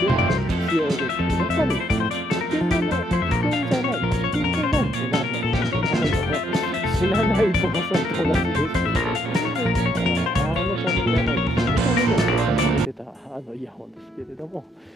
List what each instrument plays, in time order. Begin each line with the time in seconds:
Already playing: clean electric guitar F2 F3 A3 E4 G4
0.08 fingered electric bass F1, overdriven electric guitar C3 F3 A3 C4, clean electric guitar C3 C5, mid tom
0.19 clean electric guitar D5, mid tom
0.29 fingered electric bass C2, clean electric guitar C5, muted overdriven electric guitar stroke, snare
0.38 clean electric guitar A#4
0.48 fingered electric bass F2, clean electric guitar F2 F3 A3 E4 A4, kick, crash
0.52 clean electric guitar A4
0.58 clean electric guitar G4
0.69 clean electric guitar F3 E5, closed hi-hat
0.79 clean electric guitar C5
0.88 clean electric guitar A3 A4, snare, closed hi-hat
0.99 clean electric guitar C5
1.09 clean electric guitar F3 E5, closed hi-hat
1.19 fingered electric bass F2, clean electric guitar A4
1.30 clean electric guitar A3, kick, closed hi-hat
1.40 clean electric guitar C5
1.49 fingered electric bass F2, clean electric guitar A4 E5, closed hi-hat
1.60 fingered electric bass C2, clean electric guitar A4
1.70 clean electric guitar E4 D5, closed hi-hat
1.80 clean electric guitar C5
1.90 clean electric guitar F2 D5, fingered electric bass A2, kick, closed hi-hat
2.00 clean electric guitar C5
2.11 clean electric guitar F3 D5, closed hi-hat
2.30 clean electric guitar A3 A4, snare, closed hi-hat
2.41 clean electric guitar A#4
2.51 clean electric guitar F3, snare, closed hi-hat
2.61 fingered electric bass F3, clean electric guitar A4
2.71 clean electric guitar A3 G4, kick, closed hi-hat
2.82 clean electric guitar A4
2.91 fingered electric bass F2, clean electric guitar A4 C5, closed hi-hat
3.03 clean electric guitar A4
3.11 fingered electric bass F3, clean electric guitar E4 C5, kick, closed hi-hat
3.22 fingered electric bass F2, clean electric guitar E5
3.31 fingered electric bass A#1, clean electric guitar A#2 A#4, kick, closed hi-hat
3.43 clean electric guitar A4
3.51 clean electric guitar F3 F5, snare, closed hi-hat
3.63 clean electric guitar C#5
3.71 clean electric guitar C#4 A#4, snare, closed hi-hat
3.84 clean electric guitar C#5
3.92 clean electric guitar F3 F5, closed hi-hat
4.02 fingered electric bass A#1, clean electric guitar A#4
4.12 clean electric guitar C#4, kick, closed hi-hat
4.24 clean electric guitar C#5
4.32 fingered electric bass A#1, clean electric guitar A#4 F5, closed hi-hat
4.42 fingered electric bass F2, clean electric guitar A#4
4.53 clean electric guitar F4 C#5, closed hi-hat
4.64 clean electric guitar C5
4.73 fingered electric bass C#2, clean electric guitar A#2 C#5, kick, closed hi-hat
4.84 clean electric guitar C5
4.93 clean electric guitar F3 C#5, closed hi-hat
5.13 clean electric guitar C#4 A4, snare, closed hi-hat
5.24 clean electric guitar A#4
5.33 clean electric guitar F3, closed hi-hat
5.43 fingered electric bass A#2, clean electric guitar A4
5.53 clean electric guitar C#4 G4, kick, snare
5.62 clean electric guitar A#4, snare
5.73 fingered electric bass A#1, clean electric guitar A#4 C#5
5.83 clean electric guitar A#4, snare
5.93 fingered electric bass A#2, clean electric guitar F4 C5, snare
6.02 fingered electric bass G1, clean electric guitar E5, snare
6.13 fingered electric bass F1, clean electric guitar F2 A4, kick, closed hi-hat
6.23 clean electric guitar G4
6.33 clean electric guitar F3 E5, closed hi-hat
6.44 clean electric guitar C5
6.53 clean electric guitar A3 A4, snare, closed hi-hat
6.63 clean electric guitar C5
6.74 clean electric guitar F3 E5, closed hi-hat
6.84 fingered electric bass F1, clean electric guitar A4
6.94 clean electric guitar A3, kick, closed hi-hat
7.04 clean electric guitar C5
7.14 fingered electric bass F1, clean electric guitar A4 E5, closed hi-hat
7.23 fingered electric bass C2, clean electric guitar A4
7.34 clean electric guitar E4 D5, closed hi-hat
7.44 clean electric guitar C5
7.54 fingered electric bass A1, clean electric guitar F2 D5, kick, closed hi-hat
7.64 clean electric guitar C5
7.74 clean electric guitar F3 D5, closed hi-hat
7.94 clean electric guitar A3 A4, snare, closed hi-hat
8.05 clean electric guitar A#4
8.14 clean electric guitar F3, closed hi-hat
8.24 fingered electric bass F2, clean electric guitar A4
8.34 clean electric guitar A3 G4, kick, closed hi-hat
8.45 clean electric guitar A4
8.55 fingered electric bass F1, clean electric guitar A4 C5, closed hi-hat
8.65 clean electric guitar A4
8.74 fingered electric bass F2, clean electric guitar E4 C5, kick, snare, closed hi-hat
8.85 fingered electric bass A1, clean electric guitar E5
8.95 fingered electric bass A#1, clean electric guitar A#2 F3 C#4 F4 A#4, kick, closed hi-hat
9.06 clean electric guitar A4
9.15 clean electric guitar F3 F5, closed hi-hat
9.26 clean electric guitar C#5
9.35 clean electric guitar C#4 A#4, snare, closed hi-hat
9.45 clean electric guitar C#5
9.55 clean electric guitar F3 F5, closed hi-hat
9.65 fingered electric bass A#1, clean electric guitar A#4
9.75 clean electric guitar C#4, kick, closed hi-hat
9.86 clean electric guitar C#5
9.95 fingered electric bass A#1, clean electric guitar A#4 F5, closed hi-hat
10.05 fingered electric bass F2, clean electric guitar A#4
10.15 clean electric guitar F4 C#5, closed hi-hat
10.26 clean electric guitar C5
10.35 fingered electric bass C#2, clean electric guitar A#2 C#5, kick, closed hi-hat
10.46 clean electric guitar C5
10.56 clean electric guitar F3 C#5, kick
10.66 kick
10.76 clean electric guitar C#4 A4
10.87 clean electric guitar A#4, snare
10.96 clean electric guitar F3, kick
11.06 fingered electric bass A#2, clean electric guitar A4
11.17 clean electric guitar C#4 G4, kick
11.26 clean electric guitar A#4, kick
11.37 fingered electric bass A#1, clean electric guitar A#4 C#5
11.47 clean electric guitar A#4, floor tom
11.57 fingered electric bass A#2, clean electric guitar F4 C5, snare
11.67 fingered electric bass G1, clean electric guitar E5, floor tom
11.76 fingered electric bass A#1, overdriven electric guitar A#2 F3 A#3 D4, clean electric guitar A#2 C5, kick, crash
11.96 overdriven electric guitar F3 A#3 D4, clean electric guitar C4 A#4, snare, closed hi-hat
12.07 fingered electric bass A1, clean electric guitar A4
12.16 overdriven electric guitar A#2 F3 A#3 D4, clean electric guitar A4, snare, closed hi-hat
12.28 fingered electric bass A#1, clean electric guitar D5
12.36 clean electric guitar F3 C4 C5, overdriven electric guitar F3 A#3 D4, closed hi-hat
12.47 fingered electric bass D2, clean electric guitar A4
12.56 overdriven electric guitar A#2 F3 A#3 D4, clean electric guitar A4 D5, snare, closed hi-hat
12.69 clean electric guitar A#4
12.76 fingered electric bass A1, overdriven electric guitar F3 A#3 D4, clean electric guitar F3, snare, closed hi-hat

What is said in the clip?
必要でってやっぱり危険がない危険じゃない、まあ、危険じゃないって何なんだろうね。あの死なない防災と同じですけれども。あのチャンネルやばいです。あのチャンネルでも紹介されてたあのイヤホンですけれども。